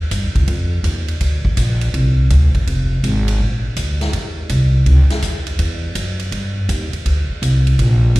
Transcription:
0.11 upright bass G2, kick, hi-hat pedal, ride
0.23 upright bass D#2
0.35 upright bass C#2, kick, ride
0.47 upright bass F2, kick, ride
0.84 upright bass D#2, kick, hi-hat pedal, ride
1.08 ride
1.20 upright bass D2, kick, ride
1.44 muted upright bass stroke, kick
1.57 upright bass A#1, kick, hi-hat pedal, ride
1.81 ride
1.94 upright bass C2, kick, ride
2.30 upright bass D2, kick, hi-hat pedal, ride
2.54 muted upright bass stroke, kick, ride
2.67 upright bass F1, kick, ride
3.03 upright bass G#1, kick, hi-hat pedal, ride
3.28 ride
3.40 upright bass A#1, kick
3.76 upright bass D2, kick, hi-hat pedal, ride
4.01 snare, ride
4.13 upright bass D#2, kick, ride
4.49 upright bass C2, kick, hi-hat pedal, ride
4.86 upright bass C#2, kick, ride
5.10 muted upright bass stroke, snare, ride
5.22 upright bass D#2, kick, hi-hat pedal, ride
5.47 ride
5.59 upright bass E2, kick, ride
5.95 upright bass F#2, kick, hi-hat pedal, ride
6.20 ride
6.32 upright bass G2, kick, ride
6.69 upright bass D#2, kick, hi-hat pedal, ride
6.93 muted upright bass stroke, ride
7.06 upright bass D2, kick, ride
7.29 muted upright bass stroke
7.42 upright bass C2, kick, hi-hat pedal, ride
7.67 ride
7.79 upright bass A#1, kick, ride
8.15 upright bass G#1, kick, hi-hat pedal, ride

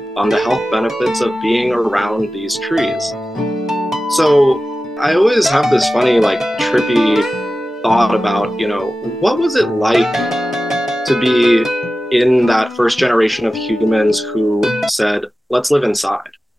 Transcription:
Already playing: steel-string acoustic guitar C#3 A3 E4 A4
0.23 steel-string acoustic guitar A4
0.30 resonator guitar played with a steel bar A4
0.49 steel-string acoustic guitar F#3, resonator guitar played with a steel bar B4
0.90 resonator guitar played with a steel bar C#5
1.06 steel-string acoustic guitar F#2 A3, resonator guitar played with a steel bar A4
1.62 steel-string acoustic guitar F#3
1.98 steel-string acoustic guitar E4
2.19 steel-string acoustic guitar C#3 E4
2.55 steel-string acoustic guitar A4
2.77 steel-string acoustic guitar G#2, resonator guitar played with a steel bar E5
3.11 steel-string acoustic guitar A2
3.35 steel-string acoustic guitar B2 F#3 A3 D4 A4
3.69 resonator guitar played with a steel bar A5
3.92 steel-string acoustic guitar F#3, resonator guitar played with a steel bar B5
4.26 steel-string acoustic guitar A4, resonator guitar played with a steel bar B5
4.51 steel-string acoustic guitar F#2 D4
4.84 steel-string acoustic guitar A4
5.06 steel-string acoustic guitar F#3
5.44 resonator guitar played with a steel bar D5 F#5
5.62 steel-string acoustic guitar B2 A3, resonator guitar played with a steel bar D5 F#5
5.82 resonator guitar played with a steel bar D5 F#5
6.01 resonator guitar played with a steel bar B4 E5
6.18 steel-string acoustic guitar F#3, resonator guitar played with a steel bar B4
6.24 resonator guitar played with a steel bar E5
6.40 resonator guitar played with a steel bar B4 E5
6.54 steel-string acoustic guitar A4
6.59 resonator guitar played with a steel bar D4 B4
6.76 steel-string acoustic guitar F#2 D4, resonator guitar played with a steel bar D4 B4
6.96 resonator guitar played with a steel bar D4 B4
7.09 steel-string acoustic guitar F#4
7.16 resonator guitar played with a steel bar B4
7.21 steel-string acoustic guitar A4
7.33 steel-string acoustic guitar F#3
7.88 steel-string acoustic guitar F#2 F#3 A3 E4 A4
8.44 steel-string acoustic guitar F#3
8.79 steel-string acoustic guitar A4
9.03 steel-string acoustic guitar C#3 E4
9.37 steel-string acoustic guitar A4
9.59 steel-string acoustic guitar A2
9.93 steel-string acoustic guitar B2, resonator guitar played with a steel bar A4 F#5
10.14 steel-string acoustic guitar C#3 F3 B3 D4, resonator guitar played with a steel bar C#5 F5
10.18 steel-string acoustic guitar G#4
10.31 resonator guitar played with a steel bar C#5 F5
10.53 resonator guitar played with a steel bar C#5 F5
10.70 steel-string acoustic guitar F3, resonator guitar played with a steel bar C#5 F5
10.88 resonator guitar played with a steel bar C#5 F5
11.07 resonator guitar played with a steel bar G#4 B4, steel-string acoustic guitar G#4
11.25 steel-string acoustic guitar G#2, resonator guitar played with a steel bar G#4 B4
11.30 steel-string acoustic guitar D4
11.42 resonator guitar played with a steel bar G#4 B4
11.63 steel-string acoustic guitar G#4, resonator guitar played with a steel bar B4
11.83 steel-string acoustic guitar F3
12.42 steel-string acoustic guitar C#3 B3
12.98 steel-string acoustic guitar F3
13.32 steel-string acoustic guitar G#4
13.53 steel-string acoustic guitar G#2 D4
13.87 steel-string acoustic guitar G#4
14.08 steel-string acoustic guitar F3
14.63 steel-string acoustic guitar B2 A3, resonator guitar played with a steel bar B4
14.83 resonator guitar played with a steel bar E5

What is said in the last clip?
on the health benefits of being around these trees. So I always have this funny, like, trippy thought about, you know, what was it like to be in that first generation of humans who said, let's live inside?